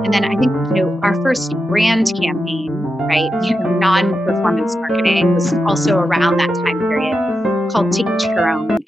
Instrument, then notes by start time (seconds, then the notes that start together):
grand piano
Already playing: A2
0.06 A4
0.22 G4
0.38 C#3 A4
0.54 D3
0.71 E3 C#5
1.02 F3 D5
1.36 D3
1.52 E3
1.69 F3
2.02 G3
2.18 F3
2.35 E3
2.67 D3
2.84 C3
2.99 D3 F5
3.16 G5
3.32 A3 F5
3.49 E5
3.64 F3 D5
3.96 C5
4.13 D5
4.28 G3 E5
4.44 A3
4.59 A#3
4.89 A3 C#5
5.05 G3
5.21 F3 C#5
5.52 E3
5.68 D3
5.85 E3
6.16 F3 D5
6.31 C5
6.49 A#4
6.64 A4
6.80 A3 A4
6.96 C4
7.12 B3 E5
7.28 A3
7.45 G3 C5
7.77 F3
7.91 G3
8.06 A3 D5
8.23 E5
8.38 F5
8.69 G#3 E5